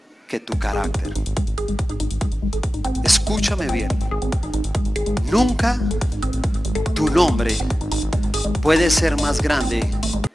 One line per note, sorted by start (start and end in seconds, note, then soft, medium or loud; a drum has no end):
0.52 0.57 G#3 medium
0.52 kick loud
0.52 closed hi-hat medium
0.63 0.70 G#1 medium
0.63 closed hi-hat soft
0.73 0.81 G#1 loud
0.73 0.78 G#4 loud
0.84 0.91 G#1 medium
0.84 0.91 C4 medium
0.84 closed hi-hat soft
0.94 kick loud
0.94 closed hi-hat medium
1.05 1.13 G#1 medium
1.05 1.08 D#4 medium
1.05 closed hi-hat soft
1.15 1.23 G#1 loud
1.15 1.20 D#4 medium
1.15 closed hi-hat medium
1.26 1.34 G#1 medium
1.26 closed hi-hat soft
1.37 1.44 G#3 medium
1.37 kick loud
1.37 closed hi-hat loud
1.47 1.55 G#1 medium
1.47 closed hi-hat soft
1.58 1.65 G#1 loud
1.58 1.62 G#4 loud
1.58 closed hi-hat medium
1.68 1.76 G#1 medium
1.68 1.73 G#3 medium
1.68 closed hi-hat soft
1.79 kick loud
1.79 closed hi-hat medium
1.89 1.97 G#1 medium
1.89 1.92 D#4 medium
1.89 closed hi-hat soft
2.00 2.08 G#1 loud
2.00 2.05 D#4 medium
2.00 closed hi-hat medium
2.11 2.18 G#1 medium
2.11 closed hi-hat soft
2.21 2.28 G#3 medium
2.21 kick loud
2.21 closed hi-hat medium
2.32 2.39 G#1 medium
2.32 closed hi-hat soft
2.42 2.50 G#1 loud
2.42 2.49 G#3 medium
2.53 2.60 G#1 medium
2.53 2.60 A4 medium
2.53 closed hi-hat soft
2.63 kick loud
2.63 closed hi-hat medium
2.74 2.82 G#1 medium
2.74 2.77 D#4 medium
2.74 closed hi-hat soft
2.85 2.92 G#1 loud
2.85 2.89 C4 loud
2.85 closed hi-hat medium
2.95 3.03 A1 medium
2.95 closed hi-hat soft
3.06 3.13 G#3 medium
3.06 kick loud
3.06 closed hi-hat loud
3.16 3.24 G#1 medium
3.16 closed hi-hat soft
3.27 3.34 G#1 loud
3.27 3.34 A3 medium
3.27 closed hi-hat medium
3.37 3.45 G#1 medium
3.37 3.42 G#3 medium
3.37 closed hi-hat soft
3.48 kick loud
3.48 closed hi-hat medium
3.58 3.66 G#1 medium
3.58 3.61 F#3 medium
3.58 closed hi-hat soft
3.69 3.77 G#1 loud
3.69 3.74 C4 loud
3.69 closed hi-hat medium
3.80 3.87 G#1 medium
3.80 closed hi-hat soft
3.90 3.95 G#3 medium
3.90 kick loud
3.90 closed hi-hat medium
4.01 4.08 G#1 medium
4.01 closed hi-hat soft
4.11 4.19 G#1 loud
4.11 4.16 G#4 loud
4.22 4.29 G#1 medium
4.22 4.29 C4 medium
4.22 closed hi-hat soft
4.32 kick loud
4.32 closed hi-hat medium
4.43 4.51 G#1 medium
4.43 4.46 D#4 medium
4.43 closed hi-hat soft
4.54 4.61 G#1 loud
4.54 4.58 D#4 medium
4.54 closed hi-hat medium
4.64 4.72 G#1 medium
4.64 closed hi-hat soft
4.75 4.82 G#3 medium
4.75 kick loud
4.75 closed hi-hat medium
4.85 4.93 G#1 medium
4.85 closed hi-hat soft
4.96 5.03 G#1 medium
4.96 5.00 G#4 loud
4.96 closed hi-hat medium
5.06 5.14 G#1 medium
5.06 5.11 G#3 medium
5.06 closed hi-hat soft
5.17 kick loud
5.17 closed hi-hat medium
5.27 5.35 G#1 medium
5.27 5.30 D#4 medium
5.27 closed hi-hat soft
5.38 5.46 G#1 loud
5.38 5.43 D#4 medium
5.38 closed hi-hat medium
5.49 5.56 G#1 medium
5.49 closed hi-hat soft
5.59 5.66 G#3 medium
5.59 kick loud
5.59 closed hi-hat medium
5.70 5.77 G#1 medium
5.70 closed hi-hat soft
5.80 5.88 G#1 loud
5.80 5.87 G#3 medium
5.91 5.98 G#1 medium
5.91 5.98 A4 medium
5.91 closed hi-hat soft
6.01 kick loud
6.01 closed hi-hat medium
6.12 6.20 G#1 medium
6.12 6.15 D#4 medium
6.12 closed hi-hat soft
6.22 6.30 G#1 loud
6.22 6.27 C4 loud
6.22 closed hi-hat medium
6.33 6.41 A1 medium
6.33 closed hi-hat soft
6.44 6.51 G#3 medium
6.44 kick loud
6.44 closed hi-hat medium
6.54 6.62 G#1 medium
6.54 closed hi-hat soft
6.65 6.72 G#1 medium
6.65 6.68 G#3 medium
6.65 closed hi-hat medium
6.75 6.83 G#1 medium
6.75 6.78 A4 loud
6.75 closed hi-hat soft
6.86 6.93 A3 loud
6.86 kick loud
6.86 closed hi-hat medium
6.96 7.04 G#1 medium
6.96 6.99 G#4 loud
6.96 closed hi-hat soft
7.07 7.15 G#1 loud
7.07 7.14 C4 loud
7.07 closed hi-hat medium
7.18 7.25 G#1 loud
7.18 closed hi-hat soft
7.28 7.33 G#3 medium
7.28 kick loud
7.28 closed hi-hat medium
7.39 7.46 G#1 medium
7.39 closed hi-hat soft
7.49 7.57 G#1 loud
7.49 open hi-hat loud
7.60 7.67 G#1 medium
7.60 7.67 C4 medium
7.60 closed hi-hat soft
7.70 kick loud
7.70 closed hi-hat medium
7.81 7.89 G#1 medium
7.81 7.84 D#4 medium
7.81 closed hi-hat soft
7.91 7.99 G#1 loud
7.91 7.96 D#4 medium
7.91 open hi-hat loud
8.02 8.10 G#1 medium
8.02 closed hi-hat soft
8.13 8.20 G#3 medium
8.13 kick loud
8.13 closed hi-hat medium
8.23 8.31 G#1 medium
8.23 closed hi-hat soft
8.34 8.41 G#1 loud
8.34 8.38 G#4 loud
8.34 open hi-hat loud
8.44 8.52 G#1 medium
8.44 8.49 G#3 medium
8.44 closed hi-hat soft
8.55 kick loud
8.55 closed hi-hat medium
8.65 8.73 G#1 medium
8.65 8.68 D#4 medium
8.65 closed hi-hat soft
8.76 8.84 G#1 loud
8.76 8.81 D#4 medium
8.76 open hi-hat loud
8.87 8.94 G#1 medium
8.87 closed hi-hat soft
8.97 9.04 G#3 medium
8.97 kick loud
8.97 closed hi-hat medium
9.08 9.15 G#1 medium
9.08 closed hi-hat soft
9.18 9.26 G#1 loud
9.18 9.25 G#3 medium
9.18 open hi-hat loud
9.29 9.36 G#1 medium
9.29 9.36 A4 medium
9.29 closed hi-hat soft
9.39 kick loud
9.39 closed hi-hat medium
9.50 9.58 G#1 medium
9.50 9.53 D#4 medium
9.50 closed hi-hat soft
9.61 9.68 G#1 loud
9.61 9.65 C4 loud
9.61 open hi-hat loud
9.71 9.79 A1 medium
9.71 closed hi-hat soft
9.82 9.89 G#3 medium
9.82 kick loud
9.82 closed hi-hat medium
9.92 10.00 G#1 medium
9.92 closed hi-hat soft
10.03 10.10 G#1 loud
10.03 10.10 A3 medium
10.03 open hi-hat loud
10.13 10.21 G#1 medium
10.13 10.18 G#3 medium
10.13 closed hi-hat soft
10.24 10.27 G#4 loud
10.24 kick loud
10.24 closed hi-hat medium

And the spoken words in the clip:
que tu carácter. Escúchame bien. Nunca tu nombre puede ser más grande